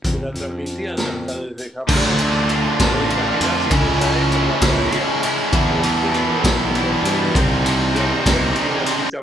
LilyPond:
<<
  \new Staff \with { instrumentName = "Overdriven electric guitar" } { \time 6/8 \key d \phrygian \tempo 4. = 66 r2. | <d a d' f'>8 <a d' f'>8 <d a d' f'>8 <a d' f'>8 <d a d' f'>8 <a d' f'>8 | <cis gis cis' e'>8 <gis cis' e'>8 <cis gis cis' e'>8 <gis cis' e'>8 <cis gis cis' e'>8 <gis cis' e'>8 | <e g b e'>8 <g b e'>8 <e g b e'>8 <g b e'>8 <e g b e'>8 <g b e'>8 |
<c g c' ees'>8 <g c' ees'>8 <c g c' ees'>8 <g c' ees'>8 <c g c' ees'>8 <g c' ees'>8 | }
  \new Staff \with { instrumentName = "Fingered electric bass" } { \clef bass \time 6/8 \key d \phrygian f,16 r16 f,2 r8 | d,4. a,,4 f,8 | cis,4. cis,8 r4 | e,4. b,,4 g,8 |
c,4. c,8 r4 | }
  \new DrumStaff \with { instrumentName = "Drums" } \drummode { \time 6/8 <hh bd>8 hh8 hh8 <hh sn>8 hh8 hh8 | <cymc bd>8 cymr8 cymr8 <bd cymr sn>8 cymr8 cymr8 | <bd cymr>8 cymr8 cymr8 <bd cymr sn>8 cymr8 cymr8 | <bd cymr>8 cymr8 cymr8 <bd cymr sn>8 cymr8 cymr8 |
<bd cymr>8 cymr8 cymr8 <bd cymr sn>8 cymr8 cymr8 | }
>>